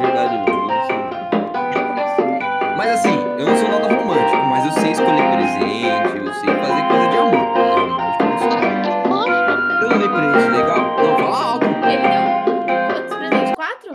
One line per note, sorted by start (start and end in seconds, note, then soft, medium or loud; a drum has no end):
0.04 0.45 A#1 medium
0.04 0.25 C4 medium
0.04 high bongo medium
0.26 0.67 F4 medium
0.26 high bongo soft
0.47 0.67 G1 medium
0.47 0.68 C6 medium
0.47 high bongo medium
0.47 claves medium
0.68 0.89 A#1 medium
0.68 1.10 C4 medium
0.68 0.82 A#5 loud
0.89 1.20 A#1 medium
0.89 high bongo medium
0.89 claves medium
1.11 1.53 F4 medium
1.11 high bongo soft
1.21 1.52 A#1 medium
1.32 high bongo medium
1.32 low bongo medium
1.54 1.75 A#1 medium
1.54 1.96 B3 medium
1.54 2.22 G5 medium
1.54 high bongo soft
1.76 2.17 G1 medium
1.76 high bongo medium
1.76 claves medium
1.97 2.39 D4 medium
1.97 high bongo soft
2.18 2.39 F1 medium
2.18 2.40 F5 medium
2.18 high bongo medium
2.39 2.60 G1 medium
2.39 2.82 B4 medium
2.39 2.86 G5 medium
2.39 claves medium
2.61 2.92 G1 medium
2.61 high bongo medium
2.83 3.04 F4 medium
2.83 3.08 F5 medium
2.83 high bongo soft
2.93 3.03 G1 medium
3.04 3.24 F2 medium
3.04 3.46 B3 medium
3.04 3.48 D5 medium
3.04 high bongo medium
3.04 low bongo medium
3.04 claves medium
3.26 3.45 D2 medium
3.26 high bongo soft
3.47 3.88 C2 loud
3.47 3.68 C3 medium
3.47 3.68 D#3 medium
3.47 3.68 A#3 medium
3.47 3.68 C4 medium
3.47 3.69 C4 medium
3.47 3.67 G4 medium
3.47 high bongo medium
3.68 4.11 A#3 soft
3.68 4.11 C4 soft
3.68 4.11 D#4 medium
3.68 4.10 G4 soft
3.68 high bongo soft
3.90 4.10 A#1 medium
3.90 high bongo medium
3.90 claves medium
4.11 4.32 C2 medium
4.11 4.32 D#3 medium
4.11 4.32 A#3 medium
4.11 4.32 C4 medium
4.11 4.54 C4 medium
4.11 4.32 G4 medium
4.11 4.80 A#5 loud
4.33 4.64 C2 medium
4.33 muted steel-string acoustic guitar stroke medium
4.33 high bongo medium
4.33 claves medium
4.55 4.96 D#4 medium
4.55 high bongo soft
4.65 4.96 C2 medium
4.76 4.97 D#3 soft
4.76 4.97 A#3 soft
4.76 4.96 C4 soft
4.76 4.95 G4 medium
4.76 4.99 G#5 medium
4.76 high bongo medium
4.76 low bongo medium
4.97 5.18 C2 medium
4.97 5.18 D#3 medium
4.97 5.18 A#3 medium
4.97 5.18 C4 medium
4.97 5.39 C4 medium
4.97 5.18 G4 medium
4.97 5.38 A#5 loud
4.97 high bongo soft
5.18 5.59 F2 medium
5.18 5.39 C3 medium
5.18 5.39 F3 medium
5.18 5.40 G#3 medium
5.18 5.40 C4 medium
5.18 5.39 F4 medium
5.18 high bongo medium
5.18 claves medium
5.40 5.82 G#3 soft
5.40 5.81 C4 soft
5.40 5.81 F4 medium
5.40 5.82 F4 medium
5.40 5.66 G#5 medium
5.40 high bongo soft
5.61 5.82 D2 medium
5.61 6.06 F5 medium
5.61 high bongo medium
5.82 6.03 F2 medium
5.82 6.03 F3 medium
5.82 6.04 G#3 medium
5.82 6.04 C4 medium
5.82 6.03 F4 medium
5.82 6.25 C5 medium
5.82 claves medium
6.04 6.35 F2 loud
6.04 muted steel-string acoustic guitar stroke medium
6.04 high bongo medium
6.26 6.47 G#4 medium
6.26 high bongo soft
6.36 6.67 F2 medium
6.47 6.68 F3 soft
6.47 6.68 G#3 medium
6.47 6.89 C4 medium
6.47 6.68 C4 medium
6.47 6.67 F4 medium
6.47 high bongo medium
6.47 low bongo medium
6.47 claves medium
6.69 6.89 F2 medium
6.69 6.90 F3 medium
6.69 6.90 G#3 medium
6.69 6.90 C4 medium
6.69 6.89 F4 medium
6.69 7.37 C6 loud
6.69 high bongo soft
6.90 7.31 A#1 loud
6.90 7.12 D3 medium
6.90 7.12 A#3 medium
6.90 7.12 C4 medium
6.90 7.12 F4 medium
6.90 high bongo medium
7.11 7.55 A#3 soft
7.11 7.54 C4 soft
7.11 7.54 F4 medium
7.11 high bongo soft
7.32 7.53 G1 medium
7.32 7.58 A#5 medium
7.32 high bongo medium
7.32 claves medium
7.54 7.75 A#1 medium
7.54 7.76 A#3 medium
7.54 7.76 C4 medium
7.54 7.97 C4 medium
7.54 7.75 F4 medium
7.54 7.98 C6 loud
7.76 8.07 A#1 loud
7.76 muted steel-string acoustic guitar stroke medium
7.76 high bongo medium
7.76 claves medium
7.98 8.40 F4 medium
7.98 8.18 A#5 medium
7.98 high bongo soft
8.08 8.39 A#1 medium
8.20 8.40 D3 medium
8.20 8.40 A#3 medium
8.20 8.40 C4 soft
8.20 8.39 F4 medium
8.20 8.61 A#5 medium
8.20 high bongo medium
8.20 low bongo medium
8.40 8.61 G#1 medium
8.40 8.62 A#3 medium
8.40 8.83 B3 medium
8.40 8.61 C4 medium
8.40 8.61 F4 medium
8.40 high bongo soft
8.62 9.03 G1 loud
8.62 8.83 G3 medium
8.62 8.83 B3 medium
8.62 8.83 F4 medium
8.62 high bongo medium
8.62 claves medium
8.84 9.26 B3 soft
8.84 9.25 D4 medium
8.84 9.25 F4 medium
8.84 high bongo soft
9.05 9.25 F1 medium
9.05 high bongo medium
9.26 9.46 G1 medium
9.26 9.47 B3 medium
9.26 9.47 F4 medium
9.26 9.68 B4 medium
9.26 9.95 F6 loud
9.26 claves medium
9.47 9.78 G1 loud
9.47 muted steel-string acoustic guitar stroke medium
9.47 high bongo medium
9.69 9.90 F4 medium
9.69 high bongo soft
9.79 10.10 G1 medium
9.90 10.11 G3 soft
9.90 10.32 B3 medium
9.90 10.12 B3 soft
9.90 10.11 F4 medium
9.90 10.13 D#6 loud
9.90 high bongo medium
9.90 low bongo medium
9.90 claves medium
10.11 10.32 G1 medium
10.11 10.33 B3 medium
10.11 10.33 F4 medium
10.11 10.57 F6 loud
10.11 high bongo soft
10.32 10.73 C2 loud
10.32 10.54 C3 medium
10.32 10.54 D#3 medium
10.32 10.54 A#3 medium
10.32 10.54 C4 medium
10.32 10.53 G4 medium
10.32 high bongo medium
10.54 10.97 A#3 soft
10.54 10.96 C4 soft
10.54 10.96 D#4 medium
10.54 10.96 G4 soft
10.54 10.79 D#6 medium
10.54 high bongo soft
10.75 10.96 A#1 medium
10.75 11.20 C6 medium
10.75 high bongo medium
10.75 claves medium
10.97 11.17 C2 medium
10.97 11.17 D#3 medium
10.97 11.17 A#3 medium
10.97 11.17 C4 medium
10.97 11.39 C4 medium
10.97 11.17 G4 medium
11.18 11.49 C2 medium
11.18 muted steel-string acoustic guitar stroke medium
11.18 high bongo medium
11.18 claves medium
11.41 11.82 D#4 medium
11.41 high bongo soft
11.50 11.81 C2 medium
11.61 11.82 D#3 medium
11.61 11.82 A#3 soft
11.61 11.81 C4 soft
11.61 11.80 G4 medium
11.61 high bongo medium
11.61 low bongo medium
11.82 12.03 C2 medium
11.82 12.03 D#3 medium
11.82 12.04 A#3 medium
11.82 12.03 C4 medium
11.82 12.25 C4 loud
11.82 12.03 G4 medium
11.82 12.07 G5 loud
11.82 high bongo soft
12.03 12.44 F2 loud
12.03 12.24 C3 medium
12.03 12.24 F3 medium
12.03 12.24 G#3 medium
12.03 12.24 C4 medium
12.03 12.23 F4 medium
12.03 12.47 F5 medium
12.03 high bongo medium
12.03 claves medium
12.24 12.67 G#3 soft
12.24 12.67 C4 soft
12.24 12.67 F4 soft
12.24 12.67 F4 medium
12.24 high bongo soft
12.46 12.66 D2 medium
12.46 high bongo medium
12.67 12.88 F2 medium
12.67 12.88 F3 medium
12.67 12.88 G#3 medium
12.67 12.89 C4 medium
12.67 12.89 F4 medium
12.67 13.10 C5 medium
12.67 claves medium
12.88 13.19 F2 loud
12.88 muted steel-string acoustic guitar stroke medium
12.88 high bongo medium
13.11 13.32 G#4 medium
13.11 high bongo soft
13.20 13.51 F2 medium
13.31 13.52 F3 medium
13.31 13.53 G#3 medium
13.31 13.52 C4 soft
13.31 13.54 C4 medium
13.31 13.52 F4 medium
13.31 high bongo medium
13.31 low bongo medium
13.31 claves medium